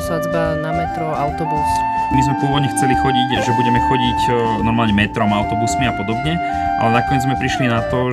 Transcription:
0, 0, Header, 1, 3, 480
1, 0, Start_track
1, 0, Key_signature, -1, "minor"
1, 0, Tempo, 500000
1, 7711, End_track
2, 0, Start_track
2, 0, Title_t, "Native American-style wooden flute"
2, 0, Program_c, 0, 77
2, 0, Note_on_c, 0, 74, 78
2, 653, Note_off_c, 0, 74, 0
2, 659, Note_on_c, 0, 77, 81
2, 813, Note_on_c, 0, 79, 79
2, 828, Note_off_c, 0, 77, 0
2, 936, Note_on_c, 0, 77, 72
2, 950, Note_off_c, 0, 79, 0
2, 1050, Note_on_c, 0, 79, 74
2, 1064, Note_off_c, 0, 77, 0
2, 1073, Note_on_c, 0, 77, 60
2, 1087, Note_off_c, 0, 79, 0
2, 1115, Note_on_c, 0, 79, 72
2, 1130, Note_off_c, 0, 77, 0
2, 1139, Note_on_c, 0, 77, 67
2, 1153, Note_off_c, 0, 79, 0
2, 1264, Note_on_c, 0, 79, 78
2, 1278, Note_off_c, 0, 77, 0
2, 1395, Note_on_c, 0, 81, 82
2, 1409, Note_off_c, 0, 79, 0
2, 2222, Note_on_c, 0, 79, 94
2, 2237, Note_off_c, 0, 81, 0
2, 3174, Note_on_c, 0, 81, 88
2, 3189, Note_off_c, 0, 79, 0
2, 3233, Note_on_c, 0, 72, 72
2, 3247, Note_off_c, 0, 81, 0
2, 3301, Note_on_c, 0, 81, 91
2, 3316, Note_off_c, 0, 72, 0
2, 4723, Note_off_c, 0, 81, 0
2, 4990, Note_on_c, 0, 77, 81
2, 6231, Note_on_c, 0, 79, 102
2, 6245, Note_off_c, 0, 77, 0
2, 7193, Note_on_c, 0, 74, 68
2, 7208, Note_off_c, 0, 79, 0
2, 7711, Note_off_c, 0, 74, 0
2, 7711, End_track
3, 0, Start_track
3, 0, Title_t, "Singing bowl"
3, 0, Program_c, 1, 14
3, 0, Note_on_c, 1, 60, 68
3, 2028, Note_on_c, 1, 62, 67
3, 5013, Note_off_c, 1, 60, 0
3, 7711, Note_off_c, 1, 62, 0
3, 7711, End_track
0, 0, End_of_file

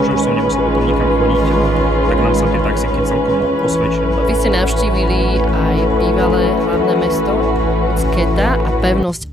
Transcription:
0, 0, Header, 1, 3, 480
1, 0, Start_track
1, 0, Tempo, 500000
1, 8669, End_track
2, 0, Start_track
2, 0, Title_t, "String section"
2, 0, Program_c, 0, 48
2, 0, Note_on_c, 0, 52, 56
2, 0, Note_on_c, 0, 56, 58
2, 0, Note_on_c, 0, 61, 75
2, 0, Note_on_c, 0, 66, 64
2, 0, Note_on_c, 0, 71, 69
2, 97, Note_on_c, 0, 51, 66
2, 101, Note_off_c, 0, 52, 0
2, 105, Note_off_c, 0, 66, 0
2, 440, Note_on_c, 0, 65, 64
2, 3333, Note_off_c, 0, 65, 0
2, 3340, Note_on_c, 0, 52, 73
2, 3343, Note_off_c, 0, 51, 0
2, 3348, Note_off_c, 0, 56, 0
2, 3500, Note_on_c, 0, 57, 58
2, 4041, Note_on_c, 0, 66, 52
2, 8669, Note_off_c, 0, 52, 0
2, 8669, Note_off_c, 0, 57, 0
2, 8669, Note_off_c, 0, 61, 0
2, 8669, Note_off_c, 0, 66, 0
2, 8669, Note_off_c, 0, 71, 0
2, 8669, End_track
3, 0, Start_track
3, 0, Title_t, "Sub bass"
3, 0, Program_c, 1, 38
3, 100, Note_on_c, 1, 33, 84
3, 3303, Note_off_c, 1, 33, 0
3, 3335, Note_on_c, 1, 33, 87
3, 6543, Note_off_c, 1, 33, 0
3, 6586, Note_on_c, 1, 33, 88
3, 8669, Note_off_c, 1, 33, 0
3, 8669, End_track
0, 0, End_of_file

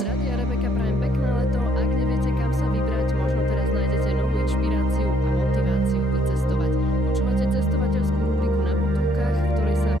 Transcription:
0, 0, Header, 1, 3, 480
1, 0, Start_track
1, 0, Key_signature, -3, "minor"
1, 0, Tempo, 500000
1, 9588, End_track
2, 0, Start_track
2, 0, Title_t, "Ambient pad"
2, 0, Program_c, 0, 92
2, 67, Note_on_c, 0, 72, 82
2, 69, Note_on_c, 0, 55, 74
2, 69, Note_on_c, 0, 63, 69
2, 72, Note_on_c, 0, 70, 69
2, 7228, Note_off_c, 0, 72, 0
2, 7229, Note_off_c, 0, 63, 0
2, 7265, Note_on_c, 0, 65, 72
2, 7267, Note_on_c, 0, 74, 82
2, 9588, Note_off_c, 0, 55, 0
2, 9588, Note_off_c, 0, 65, 0
2, 9588, Note_off_c, 0, 70, 0
2, 9588, Note_off_c, 0, 74, 0
2, 9588, End_track
3, 0, Start_track
3, 0, Title_t, "Detuned saw bass"
3, 0, Program_c, 1, 39
3, 64, Note_on_c, 1, 36, 78
3, 7249, Note_off_c, 1, 36, 0
3, 7262, Note_on_c, 1, 38, 79
3, 9588, Note_off_c, 1, 38, 0
3, 9588, End_track
0, 0, End_of_file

